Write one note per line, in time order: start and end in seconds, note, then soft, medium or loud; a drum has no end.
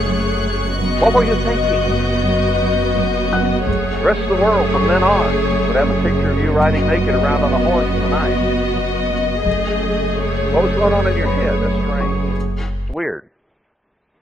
0.00 3.63 F#1 medium
0.00 3.64 F#1 soft
0.00 3.64 F#2 soft
0.00 0.78 A3 soft
0.00 0.74 G#4 soft
0.00 0.74 C#5 soft
0.00 3.27 C#6 soft
0.00 2.10 F#6 soft
0.07 0.29 F#2 medium
0.43 0.65 F#3 soft
0.78 1.01 F#2 soft
0.78 3.64 B3 soft
0.78 3.64 F#4 soft
0.78 3.64 D#5 soft
1.15 1.36 F#2 soft
1.52 1.73 F#2 soft
1.87 2.09 F#2 medium
2.10 3.27 G6 soft
2.23 2.45 F#2 soft
2.60 2.82 F#2 soft
2.96 3.18 F#2 medium
3.32 3.53 F#3 soft
3.32 5.45 F#5 soft
3.32 5.45 F#6 soft
3.67 9.42 F#1 soft
3.67 9.42 F#1 medium
3.67 3.89 F#2 medium
3.67 9.42 F#2 soft
3.67 6.52 A3 medium
3.67 6.52 G#4 medium
3.67 6.52 C#5 soft
3.67 taiko soft
4.04 4.26 F#2 soft
4.41 4.62 F#2 soft
4.74 4.98 F#2 medium
4.74 6.88 C#6 soft
5.12 5.34 F#2 soft
5.49 5.71 F#2 soft
5.85 6.06 F#2 soft
6.20 6.42 F#3 soft
6.57 6.78 F#2 soft
6.57 9.46 B3 soft
6.57 9.42 F#4 soft
6.57 10.14 D#5 soft
6.93 7.15 F#2 soft
7.30 7.51 F#2 soft
7.67 7.88 F#2 soft
8.02 8.24 F#2 soft
8.38 8.60 F#2 soft
8.75 8.96 F#2 soft
9.11 9.32 F#3 soft
9.45 12.94 F#1 medium
9.45 12.31 F#1 soft
9.45 9.67 F#2 soft
9.45 12.31 F#2 soft
9.45 12.35 A3 soft
9.45 12.31 G#4 soft
9.45 taiko soft
9.82 10.04 F#2 soft
10.17 10.40 F#2 soft
10.17 12.34 C#5 soft
10.55 10.76 F#2 soft
10.91 11.13 F#2 soft
11.26 11.49 F#2 soft
11.26 12.31 B4 soft
11.26 12.31 B5 soft
11.62 11.84 F#2 soft
12.00 12.21 F#3 soft
12.00 12.33 C#6 soft